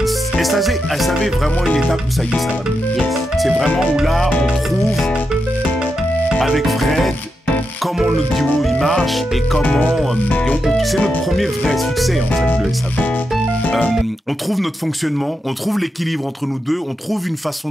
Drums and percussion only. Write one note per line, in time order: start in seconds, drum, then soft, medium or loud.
0.00 high conga soft
0.00 high timbale medium
0.00 long guiro medium
0.33 high conga medium
0.33 high timbale medium
0.33 short guiro medium
0.49 high timbale medium
0.49 short guiro medium
0.66 high conga soft
0.66 high timbale medium
0.66 long guiro medium
0.84 high conga medium
1.00 high conga medium
1.00 high timbale medium
1.00 short guiro medium
1.16 high timbale medium
1.16 short guiro medium
1.33 high conga soft
1.33 high timbale medium
1.33 long guiro medium
1.66 high conga medium
1.66 high timbale medium
1.66 short guiro medium
1.82 high conga medium
1.82 high timbale medium
1.82 short guiro medium
1.99 high conga soft
1.99 high timbale medium
1.99 long guiro medium
2.17 high conga medium
2.32 high conga medium
2.32 high timbale medium
2.32 short guiro medium
2.49 high timbale medium
2.49 short guiro medium
2.66 high conga soft
2.66 high timbale medium
2.66 long guiro medium
2.99 high conga medium
2.99 high timbale medium
2.99 short guiro medium
3.15 high timbale medium
3.15 short guiro medium
3.32 high conga soft
3.32 high timbale medium
3.32 long guiro medium
3.50 high conga medium
3.66 high conga medium
3.66 high timbale medium
3.66 short guiro medium
3.82 high timbale medium
3.82 short guiro medium
3.99 high conga soft
3.99 high timbale medium
3.99 long guiro medium
4.32 high conga medium
4.32 high timbale medium
4.32 short guiro medium
4.48 high timbale medium
4.48 short guiro medium
4.65 high conga soft
4.65 high timbale medium
4.65 long guiro medium
4.82 high conga medium
4.98 high conga medium
4.98 high timbale medium
4.98 short guiro medium
5.15 high timbale medium
5.15 short guiro medium
5.32 high conga soft
5.32 high timbale medium
5.32 long guiro medium
5.65 high conga medium
5.65 high timbale medium
5.65 short guiro medium
5.82 high timbale medium
5.82 short guiro medium
5.98 high conga soft
5.98 high timbale medium
5.98 long guiro medium
6.31 high conga medium
6.31 high timbale medium
6.31 short guiro medium
6.48 high timbale medium
6.48 short guiro medium
6.65 high conga loud
6.65 high timbale medium
6.65 long guiro medium
6.81 high conga medium
6.81 high timbale loud
6.81 long guiro medium
6.98 high conga medium
6.98 high timbale medium
6.98 long guiro loud
7.48 high conga medium
7.48 high timbale loud
7.48 long guiro medium
7.98 cowbell medium
7.98 high conga soft
7.98 long guiro medium
8.31 cowbell medium
8.31 high conga medium
8.31 short guiro medium
8.47 short guiro medium
8.64 cowbell medium
8.64 high conga soft
8.64 long guiro medium
8.82 high conga medium
8.97 cowbell medium
8.97 high conga medium
8.97 short guiro medium
9.14 short guiro medium
9.31 cowbell loud
9.31 high conga soft
9.31 long guiro medium
9.64 cowbell medium
9.64 high conga medium
9.64 short guiro medium
9.81 high conga medium
9.81 short guiro medium
9.97 cowbell medium
9.97 high conga soft
9.97 long guiro medium
10.31 cowbell medium
10.31 high conga medium
10.31 low conga medium
10.31 short guiro medium
10.47 short guiro medium
10.64 cowbell loud
10.64 high conga soft
10.64 long guiro medium
10.97 cowbell medium
10.97 high conga medium
10.97 short guiro medium
11.14 high conga medium
11.14 short guiro medium
11.31 cowbell medium
11.31 high conga soft
11.31 long guiro medium
11.64 cowbell medium
11.64 high conga medium
11.64 short guiro medium
11.81 short guiro medium
11.97 cowbell loud
11.97 high conga soft
11.97 long guiro medium
12.31 cowbell medium
12.31 high conga medium
12.31 short guiro medium
12.48 high conga medium
12.48 short guiro medium
12.64 cowbell medium
12.64 high conga soft
12.64 long guiro medium
12.98 cowbell medium
12.98 high conga medium
12.98 low conga medium
12.98 low timbale medium
12.98 short guiro medium
13.14 short guiro medium
13.30 cowbell loud
13.30 high conga soft
13.30 long guiro medium
13.64 cowbell medium
13.64 high conga medium
13.64 short guiro medium
13.81 high conga medium
13.81 short guiro medium
13.97 cowbell medium
13.97 high conga soft
13.97 long guiro medium